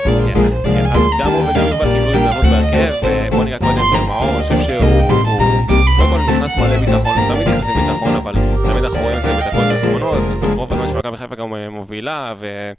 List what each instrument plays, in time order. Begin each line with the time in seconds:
0.05 upright bass A#1, steel-string acoustic guitar D3 F3 G#3 A#3 D4 F4 G#4 A#4, violin D5
0.22 violin F4
0.34 upright bass A#1, steel-string acoustic guitar D3 F3 G#3 A#3 D4 F4 G#4 A#4, violin G#4
0.53 violin C5
0.64 upright bass C2, steel-string acoustic guitar D3 F3 G#3 A#3 D4 F4 G#4 A#4, violin D5
0.74 violin F5
0.85 violin G#5
0.94 upright bass D2, steel-string acoustic guitar D3 F3 G#3 A#3 D4 F4 G#4 A#4, violin C6
1.12 violin A#5
1.23 upright bass D#2, steel-string acoustic guitar D#3 G3 A#3 D4 G4, violin A5
1.43 violin G5
1.55 steel-string acoustic guitar D#3 G3 A#3 D4 G4, violin F5
1.71 violin D#5
1.82 upright bass A#1, steel-string acoustic guitar D#3 G3 A#3 D4 G4, violin D5
2.13 steel-string acoustic guitar D#3 G3 A#3 D4 G4, violin G5
2.32 violin F5
2.42 upright bass D2, steel-string acoustic guitar D3 A3 C4 F#4 A4, violin F#5
2.63 violin D#5
2.72 steel-string acoustic guitar D3 A3 C4 F#4 A4, violin C5
2.89 violin D5
3.02 upright bass A1, steel-string acoustic guitar D3 A3 C4 F#4 A4, violin C5
3.31 steel-string acoustic guitar D3 A3 C4 F#4 A4
3.61 upright bass G1, steel-string acoustic guitar D3 F3 A#3 D4 G4, violin A#5
3.80 violin C6
3.91 steel-string acoustic guitar D3 F3 A#3 D4 G4, violin A#5
4.10 violin G5
4.20 upright bass D2, steel-string acoustic guitar D3 F3 A#3 D4 G4, violin F5
4.40 violin D#5
4.50 steel-string acoustic guitar D3 F3 A#3 D4 G4, violin D5
4.69 violin F5
4.80 upright bass C2, steel-string acoustic guitar C3 G3 A#3 D#4 G4, violin D#5
4.99 violin G5
5.09 upright bass A1, steel-string acoustic guitar C3 G3 A#3 D#4 G4, violin C6
5.26 violin A5
5.38 upright bass A#1, steel-string acoustic guitar C3 G3 A#3 D#4 G4, violin A#5
5.69 upright bass C2, steel-string acoustic guitar C3 G3 A#3 D#4 G4, violin D6
5.87 violin B5
5.98 upright bass D2, steel-string acoustic guitar D3 A3 C4 F#4 A4, violin C6
6.18 violin A#5
6.28 steel-string acoustic guitar D3 A3 C4 F#4 A4, violin A5
6.47 violin F#5
6.56 upright bass A1, steel-string acoustic guitar D3 A3 C4 F#4 A4
6.87 steel-string acoustic guitar D3 A3 C4 F#4 A4
7.05 violin A5
7.15 upright bass G1, steel-string acoustic guitar D3 F3 A#3 D4 G4, violin A#5
7.35 violin D5
7.46 steel-string acoustic guitar D3 F3 A#3 D4 G4, violin F5
7.65 violin A#5
7.75 upright bass D2, steel-string acoustic guitar D3 F3 A#3 D4 G4
8.05 steel-string acoustic guitar D3 F3 A#3 D4 G4
8.34 upright bass G1, steel-string acoustic guitar D3 F3 A#3 D4 G4
8.52 clarinet G4, violin A#4
8.64 steel-string acoustic guitar D3 F3 A#3 D4 G4
8.93 upright bass D2, steel-string acoustic guitar D3 F3 A#3 D4 G4, clarinet A#4, violin D5
9.12 clarinet D5, violin F5
9.23 steel-string acoustic guitar D3 F3 A#3 D4 G4, clarinet D5, violin F5
9.41 clarinet D#5, violin G5
9.52 upright bass A#1, steel-string acoustic guitar D3 F3 G#3 A#3 D4 F4 G#4 A#4, clarinet D5, violin F5
9.70 clarinet A#4, violin D5
9.81 steel-string acoustic guitar D3 F3 G#3 A#3 D4 F4 G#4 A#4
10.00 clarinet G#4, violin C5
10.11 upright bass F1, steel-string acoustic guitar D3 F3 G#3 A#3 D4 F4 G#4 A#4, clarinet F4, violin A#4
10.41 steel-string acoustic guitar D3 F3 G#3 A#3 D4 F4 G#4 A#4
10.70 upright bass D#2, steel-string acoustic guitar D#3 G3 A#3 D4 G4
10.90 clarinet G4, violin C5